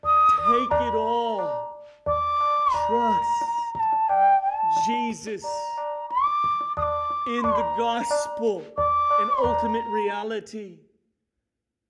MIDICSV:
0, 0, Header, 1, 3, 480
1, 0, Start_track
1, 0, Tempo, 674157
1, 511, Time_signature, 5, 2, 24, 8
1, 3868, Tempo, 665927
1, 7322, End_track
2, 0, Start_track
2, 0, Title_t, "Bansuri"
2, 0, Program_c, 0, 73
2, 39, Note_on_c, 0, 87, 99
2, 269, Note_on_c, 0, 86, 93
2, 280, Note_off_c, 0, 87, 0
2, 496, Note_off_c, 0, 86, 0
2, 500, Note_on_c, 0, 82, 78
2, 1200, Note_off_c, 0, 82, 0
2, 1481, Note_on_c, 0, 86, 96
2, 1950, Note_on_c, 0, 82, 91
2, 1960, Note_off_c, 0, 86, 0
2, 2666, Note_off_c, 0, 82, 0
2, 2670, Note_on_c, 0, 82, 74
2, 2703, Note_on_c, 0, 81, 80
2, 2711, Note_off_c, 0, 82, 0
2, 2910, Note_on_c, 0, 79, 79
2, 2921, Note_off_c, 0, 81, 0
2, 3146, Note_off_c, 0, 79, 0
2, 3150, Note_on_c, 0, 81, 71
2, 3601, Note_off_c, 0, 81, 0
2, 3869, Note_on_c, 0, 82, 78
2, 4323, Note_off_c, 0, 82, 0
2, 4349, Note_on_c, 0, 86, 96
2, 4803, Note_off_c, 0, 86, 0
2, 4835, Note_on_c, 0, 87, 82
2, 4869, Note_on_c, 0, 86, 89
2, 4876, Note_off_c, 0, 87, 0
2, 5317, Note_on_c, 0, 82, 76
2, 5328, Note_off_c, 0, 86, 0
2, 6036, Note_off_c, 0, 82, 0
2, 6278, Note_on_c, 0, 86, 97
2, 6746, Note_on_c, 0, 82, 81
2, 6756, Note_off_c, 0, 86, 0
2, 7322, Note_off_c, 0, 82, 0
2, 7322, End_track
3, 0, Start_track
3, 0, Title_t, "Tabla"
3, 22, Note_on_c, 9, 63, 71
3, 22, Note_on_c, 9, 64, 65
3, 94, Note_off_c, 9, 63, 0
3, 94, Note_off_c, 9, 64, 0
3, 269, Note_on_c, 9, 63, 74
3, 269, Note_on_c, 9, 64, 63
3, 341, Note_off_c, 9, 63, 0
3, 341, Note_off_c, 9, 64, 0
3, 507, Note_on_c, 9, 60, 89
3, 507, Note_on_c, 9, 64, 81
3, 579, Note_off_c, 9, 60, 0
3, 579, Note_off_c, 9, 64, 0
3, 987, Note_on_c, 9, 60, 75
3, 1058, Note_off_c, 9, 60, 0
3, 1469, Note_on_c, 9, 63, 72
3, 1469, Note_on_c, 9, 64, 62
3, 1540, Note_off_c, 9, 63, 0
3, 1540, Note_off_c, 9, 64, 0
3, 1712, Note_on_c, 9, 60, 56
3, 1783, Note_off_c, 9, 60, 0
3, 1951, Note_on_c, 9, 60, 75
3, 1951, Note_on_c, 9, 64, 69
3, 2022, Note_off_c, 9, 60, 0
3, 2022, Note_off_c, 9, 64, 0
3, 2193, Note_on_c, 9, 64, 47
3, 2264, Note_off_c, 9, 64, 0
3, 2431, Note_on_c, 9, 62, 73
3, 2502, Note_off_c, 9, 62, 0
3, 2551, Note_on_c, 9, 62, 56
3, 2622, Note_off_c, 9, 62, 0
3, 2669, Note_on_c, 9, 37, 58
3, 2740, Note_off_c, 9, 37, 0
3, 2795, Note_on_c, 9, 62, 55
3, 2866, Note_off_c, 9, 62, 0
3, 2915, Note_on_c, 9, 60, 70
3, 2986, Note_off_c, 9, 60, 0
3, 3392, Note_on_c, 9, 62, 73
3, 3464, Note_off_c, 9, 62, 0
3, 3512, Note_on_c, 9, 62, 57
3, 3583, Note_off_c, 9, 62, 0
3, 3632, Note_on_c, 9, 37, 54
3, 3703, Note_off_c, 9, 37, 0
3, 3752, Note_on_c, 9, 62, 56
3, 3823, Note_off_c, 9, 62, 0
3, 3873, Note_on_c, 9, 63, 72
3, 3945, Note_off_c, 9, 63, 0
3, 4115, Note_on_c, 9, 60, 57
3, 4187, Note_off_c, 9, 60, 0
3, 4353, Note_on_c, 9, 62, 76
3, 4425, Note_off_c, 9, 62, 0
3, 4472, Note_on_c, 9, 62, 57
3, 4544, Note_off_c, 9, 62, 0
3, 4594, Note_on_c, 9, 37, 55
3, 4666, Note_off_c, 9, 37, 0
3, 4714, Note_on_c, 9, 62, 55
3, 4786, Note_off_c, 9, 62, 0
3, 4831, Note_on_c, 9, 60, 73
3, 4831, Note_on_c, 9, 64, 64
3, 4903, Note_off_c, 9, 60, 0
3, 4903, Note_off_c, 9, 64, 0
3, 5072, Note_on_c, 9, 62, 53
3, 5145, Note_off_c, 9, 62, 0
3, 5314, Note_on_c, 9, 60, 89
3, 5314, Note_on_c, 9, 64, 84
3, 5386, Note_off_c, 9, 60, 0
3, 5386, Note_off_c, 9, 64, 0
3, 5795, Note_on_c, 9, 60, 76
3, 5867, Note_off_c, 9, 60, 0
3, 6278, Note_on_c, 9, 63, 75
3, 6278, Note_on_c, 9, 64, 64
3, 6350, Note_off_c, 9, 63, 0
3, 6350, Note_off_c, 9, 64, 0
3, 6515, Note_on_c, 9, 60, 57
3, 6587, Note_off_c, 9, 60, 0
3, 6755, Note_on_c, 9, 60, 74
3, 6755, Note_on_c, 9, 64, 73
3, 6827, Note_off_c, 9, 60, 0
3, 6827, Note_off_c, 9, 64, 0
3, 6993, Note_on_c, 9, 62, 54
3, 7065, Note_off_c, 9, 62, 0
3, 7231, Note_on_c, 9, 62, 67
3, 7303, Note_off_c, 9, 62, 0
3, 7322, End_track
0, 0, End_of_file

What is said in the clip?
Take it all. Trust Jesus in the gospel in ultimate reality